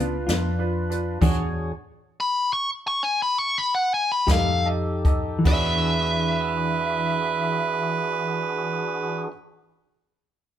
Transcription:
0.00 0.26 C#2 medium
0.00 0.16 C#3 soft
0.00 0.16 B3 medium
0.00 0.17 D4 medium
0.00 0.21 D4 medium
0.00 1.19 D4 medium
0.00 0.17 F4 medium
0.00 0.21 F4 medium
0.00 1.19 F4 medium
0.00 0.22 B4 medium
0.00 1.19 B4 medium
0.00 4.25 C#5 medium
0.27 1.19 F2 medium
0.27 0.47 B3 soft
0.27 0.51 D4 medium
0.27 0.47 D4 soft
0.27 0.46 F4 soft
0.27 0.52 F4 medium
0.27 0.52 B4 medium
0.27 snare medium
0.27 closed hi-hat medium
0.59 0.82 D4 medium
0.59 0.83 F4 soft
0.59 0.83 B4 medium
0.90 1.13 D4 medium
0.90 1.14 F4 soft
0.90 1.14 B4 medium
0.90 closed hi-hat soft
1.21 1.71 E2 medium
1.21 1.41 E3 medium
1.21 1.45 D4 medium
1.21 1.72 D4 medium
1.21 1.41 D4 medium
1.21 1.45 F#4 medium
1.21 1.72 F#4 medium
1.21 1.45 G#4 medium
1.21 1.72 G#4 medium
1.21 1.41 G#4 medium
1.21 1.72 C#5 medium
1.21 1.46 C#5 medium
1.21 1.41 C#5 medium
1.21 kick medium
1.21 closed hi-hat medium
1.21 crash medium
2.20 2.51 B5 medium
2.53 2.68 C#6 medium
2.88 3.03 C#6 medium
3.03 3.19 G#5 medium
3.22 3.38 B5 medium
3.38 3.58 C#6 medium
3.58 3.74 B5 medium
3.75 3.91 F#5 medium
3.94 4.10 G#5 medium
4.12 4.28 B5 medium
4.27 5.42 F2 medium
4.27 4.51 A3 soft
4.27 5.44 D#4 medium
4.27 4.50 D#4 soft
4.27 4.56 G4 medium
4.27 4.50 G4 soft
4.27 5.45 G4 medium
4.27 4.56 A4 medium
4.27 5.44 A4 medium
4.27 4.56 D#5 medium
4.27 kick medium
4.27 snare medium
4.27 closed hi-hat medium
4.31 4.66 F5 medium
4.65 4.95 G4 medium
4.65 4.95 A4 soft
4.65 4.95 D#5 medium
5.05 5.35 G4 medium
5.05 5.35 A4 soft
5.05 5.35 D#5 medium
5.05 kick medium
5.05 closed hi-hat medium
5.39 9.26 E3 medium
5.44 9.29 E2 medium
5.44 9.28 D4 medium
5.44 9.34 D4 medium
5.44 9.27 F#4 medium
5.44 9.28 F#4 medium
5.44 9.28 G#4 medium
5.44 9.29 G#4 medium
5.44 9.28 B4 medium
5.44 9.30 C#5 medium
5.44 9.31 D5 medium
5.44 9.31 E5 medium
5.44 kick medium
5.44 crash medium
5.53 9.40 G#4 medium

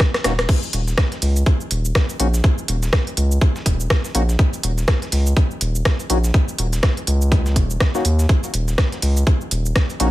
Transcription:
0.00 kick loud
0.00 cross-stick medium
0.00 snare loud
0.00 closed hi-hat medium
0.14 cross-stick medium
0.14 snare loud
0.14 closed hi-hat medium
0.24 0.46 D#1 loud
0.24 0.32 A#3 medium
0.24 0.32 C#4 medium
0.24 0.32 D#4 medium
0.24 0.32 F#4 loud
0.24 cross-stick medium
0.24 snare loud
0.24 closed hi-hat medium
0.24 open hi-hat medium
0.39 cross-stick medium
0.39 snare loud
0.39 closed hi-hat medium
0.49 kick loud
0.49 closed hi-hat medium
0.49 crash loud
0.63 closed hi-hat soft
0.63 shaker soft
0.73 0.94 D#1 loud
0.73 closed hi-hat medium
0.73 open hi-hat medium
0.88 snare soft
0.88 shaker medium
0.98 kick loud
0.98 cross-stick medium
0.98 snare loud
0.98 closed hi-hat medium
1.12 snare soft
1.12 open hi-hat soft
1.22 1.43 C#2 medium
1.22 open hi-hat medium
1.22 open hi-hat loud
1.36 closed hi-hat soft
1.36 shaker medium
1.46 kick loud
1.46 closed hi-hat medium
1.61 shaker soft
1.71 1.92 D#1 loud
1.71 closed hi-hat medium
1.71 open hi-hat medium
1.85 shaker medium
1.95 kick loud
1.95 cross-stick medium
1.95 snare loud
1.95 closed hi-hat medium
2.10 closed hi-hat soft
2.10 shaker soft
2.20 2.41 A#1 medium
2.20 2.28 A#3 medium
2.20 2.28 C#4 medium
2.20 2.28 D#4 medium
2.20 2.28 F#4 loud
2.20 closed hi-hat medium
2.20 open hi-hat medium
2.34 snare soft
2.34 shaker medium
2.44 kick loud
2.44 closed hi-hat medium
2.58 shaker soft
2.68 2.90 D#1 loud
2.68 closed hi-hat medium
2.68 open hi-hat loud
2.83 snare medium
2.83 shaker medium
2.93 kick loud
2.93 cross-stick loud
2.93 snare loud
2.93 closed hi-hat medium
3.07 open hi-hat soft
3.17 3.38 C#2 medium
3.17 closed hi-hat medium
3.17 open hi-hat loud
3.32 shaker medium
3.41 kick loud
3.41 closed hi-hat medium
3.56 snare medium
3.56 shaker soft
3.66 3.87 D#1 loud
3.66 kick medium
3.66 closed hi-hat medium
3.66 open hi-hat loud
3.80 shaker medium
3.90 kick loud
3.90 cross-stick loud
3.90 snare loud
3.90 closed hi-hat medium
4.05 snare soft
4.05 shaker soft
4.15 4.36 A#1 medium
4.15 4.23 A#3 medium
4.15 4.23 C#4 medium
4.15 4.23 D#4 medium
4.15 4.23 F#4 loud
4.15 closed hi-hat medium
4.15 open hi-hat medium
4.29 snare soft
4.29 shaker medium
4.39 kick loud
4.39 closed hi-hat medium
4.53 closed hi-hat soft
4.53 shaker soft
4.63 4.85 D#1 loud
4.63 closed hi-hat medium
4.63 open hi-hat loud
4.78 snare soft
4.78 shaker medium
4.88 kick loud
4.88 cross-stick medium
4.88 snare loud
4.88 closed hi-hat medium
5.02 snare soft
5.02 open hi-hat soft
5.12 5.33 C#2 medium
5.12 open hi-hat loud
5.12 open hi-hat medium
5.27 closed hi-hat soft
5.27 shaker medium
5.37 kick loud
5.37 closed hi-hat medium
5.51 shaker soft
5.61 5.82 D#1 loud
5.61 closed hi-hat medium
5.61 open hi-hat loud
5.75 shaker medium
5.85 kick loud
5.85 cross-stick medium
5.85 snare loud
5.85 closed hi-hat medium
6.00 closed hi-hat soft
6.00 shaker soft
6.10 6.31 A#1 medium
6.10 6.18 A#3 medium
6.10 6.18 C#4 medium
6.10 6.18 D#4 medium
6.10 6.18 F#4 loud
6.10 closed hi-hat medium
6.10 open hi-hat loud
6.24 snare soft
6.24 shaker medium
6.34 kick loud
6.34 closed hi-hat medium
6.48 shaker soft
6.58 6.80 D#1 loud
6.58 closed hi-hat medium
6.58 open hi-hat loud
6.73 snare medium
6.73 open hi-hat soft
6.73 shaker medium
6.83 kick loud
6.83 cross-stick medium
6.83 snare loud
6.83 closed hi-hat medium
6.97 open hi-hat soft
7.07 7.58 C#2 medium
7.07 closed hi-hat medium
7.07 open hi-hat loud
7.22 shaker medium
7.32 kick loud
7.32 closed hi-hat medium
7.46 snare medium
7.46 shaker soft
7.56 7.77 D#1 loud
7.56 kick medium
7.56 closed hi-hat medium
7.56 open hi-hat loud
7.70 shaker medium
7.80 kick loud
7.80 cross-stick medium
7.80 snare loud
7.80 closed hi-hat medium
7.95 8.04 A#3 medium
7.95 8.04 C#4 medium
7.95 8.04 D#4 medium
7.95 8.04 F#4 loud
7.95 snare soft
7.95 shaker soft
8.05 8.26 D#2 loud
8.05 closed hi-hat medium
8.05 open hi-hat medium
8.19 snare soft
8.19 shaker soft
8.29 kick loud
8.29 closed hi-hat medium
8.44 closed hi-hat soft
8.44 shaker soft
8.54 8.75 D#1 loud
8.54 closed hi-hat medium
8.54 open hi-hat medium
8.68 snare soft
8.68 shaker medium
8.78 kick loud
8.78 cross-stick medium
8.78 snare loud
8.78 closed hi-hat medium
8.92 snare soft
8.92 open hi-hat soft
9.02 9.24 C#2 medium
9.02 open hi-hat loud
9.02 open hi-hat medium
9.17 closed hi-hat soft
9.17 shaker soft
9.27 kick loud
9.27 closed hi-hat medium
9.41 shaker soft
9.51 9.72 D#1 loud
9.51 closed hi-hat medium
9.51 open hi-hat medium
9.66 shaker medium
9.76 kick loud
9.76 cross-stick medium
9.76 snare loud
9.76 closed hi-hat medium
9.90 closed hi-hat soft
9.90 shaker soft
10.00 10.10 A#1 medium
10.00 10.08 A#3 medium
10.00 10.08 C#4 medium
10.00 10.08 D#4 medium
10.00 10.08 F#4 loud
10.00 closed hi-hat medium
10.00 open hi-hat medium

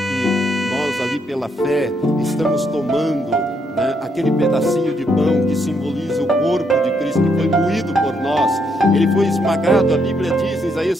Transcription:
0.00 1.99 G2 medium
0.00 1.13 B4 medium
0.24 1.99 G3 soft
0.24 2.00 B3 soft
0.24 1.59 F4 soft
1.58 2.87 F4 soft
1.58 2.49 A4 medium
2.03 2.61 D3 soft
2.03 2.61 F3 soft
2.03 2.62 A3 soft
2.45 2.55 D5 medium
2.89 3.35 E5 medium
3.32 3.42 F5 medium
3.77 4.44 E5 medium
4.23 4.61 D3 soft
4.23 4.61 F3 soft
4.23 4.61 A3 soft
4.42 4.64 C5 medium
4.62 5.86 F4 medium
4.62 5.25 B4 medium
5.07 6.27 G2 medium
5.07 6.28 F3 soft
5.07 6.28 B3 medium
5.27 6.08 B4 medium
6.10 6.15 B4 medium
6.29 6.73 D5 medium
6.70 7.57 C5 loud
6.70 7.94 E5 medium
7.15 8.82 G2 medium
7.15 8.82 E3 soft
7.15 8.82 G3 medium
7.53 7.97 F5 medium
7.96 8.40 G5 medium
8.37 8.47 A5 loud
8.81 9.22 G2 soft
8.81 9.22 E3 soft
8.81 9.23 G3 medium
8.81 9.48 G5 medium
9.45 9.68 E5 medium
9.67 10.91 F2 soft
9.67 10.91 C3 soft
9.67 10.91 A3 soft
9.67 10.91 A4 medium
9.67 10.29 C5 medium
10.30 10.91 C5 medium

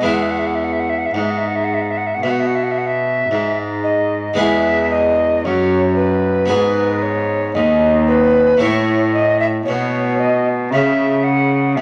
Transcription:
0.01 1.13 E2 medium
0.01 1.11 E2 soft
0.01 4.32 G#3 soft
0.01 4.33 B3 soft
0.01 4.34 E4 soft
0.01 0.15 E5 medium
0.14 0.24 F#5 medium
0.22 0.32 E5 medium
0.31 0.41 F#5 medium
0.39 0.49 E5 medium
0.47 0.57 F#5 medium
0.55 0.66 E5 medium
0.64 0.74 F#5 medium
0.73 0.82 E5 medium
0.80 0.91 F#5 medium
0.90 1.00 E5 medium
0.98 1.07 F#5 medium
1.06 1.15 E5 medium
1.13 2.21 G#2 medium
1.13 2.20 G#2 medium
1.13 1.24 F#5 medium
1.22 1.32 E5 medium
1.31 1.39 F#5 medium
1.38 1.49 E5 medium
1.48 1.57 F#5 medium
1.56 1.66 E5 medium
1.64 1.76 F#5 medium
1.74 1.83 E5 medium
1.82 1.92 F#5 medium
1.90 1.99 E5 medium
1.97 2.08 F#5 medium
2.07 2.16 E5 medium
2.14 2.24 F#5 medium
2.22 3.29 B2 medium
2.22 3.27 B2 medium
2.22 2.32 E5 medium
2.31 2.41 F#5 medium
2.40 2.48 E5 medium
2.47 2.57 F#5 medium
2.55 2.65 E5 medium
2.64 2.73 F#5 medium
2.71 2.80 E5 medium
2.78 2.88 F#5 medium
2.87 3.58 E5 medium
3.31 4.36 G#2 medium
3.31 4.35 G#2 soft
3.84 4.40 D#5 medium
4.34 5.39 G#3 medium
4.34 5.40 B3 medium
4.34 6.45 G#4 medium
4.38 5.46 E2 medium
4.38 5.41 E2 medium
4.38 4.90 E5 medium
4.90 5.46 D#5 loud
5.44 6.51 F#2 medium
5.44 6.46 F#2 medium
5.44 5.95 C#5 loud
5.96 6.48 B4 medium
6.46 8.55 B3 medium
6.46 8.55 G#4 medium
6.46 7.04 B4 medium
6.50 7.56 G#2 medium
6.50 7.52 G#2 medium
7.03 7.54 C#5 loud
7.54 8.60 D#2 medium
7.54 8.57 D#2 medium
7.54 8.06 D#5 loud
8.08 8.62 B4 loud
8.57 9.64 A2 medium
8.57 11.82 A3 medium
8.57 11.82 E4 medium
8.57 11.82 C#5 soft
8.57 9.13 C#5 loud
8.62 9.63 A2 medium
9.14 9.39 D#5 loud
9.40 9.46 E5 medium
9.65 10.73 B2 medium
9.65 10.68 B2 medium
9.65 10.21 C#5 medium
10.20 10.49 D#5 loud
10.71 11.77 C#3 medium
10.71 11.72 C#3 medium
10.71 11.25 E5 medium
11.24 11.78 F#5 loud
11.75 11.82 B2 medium
11.75 11.82 E5 loud

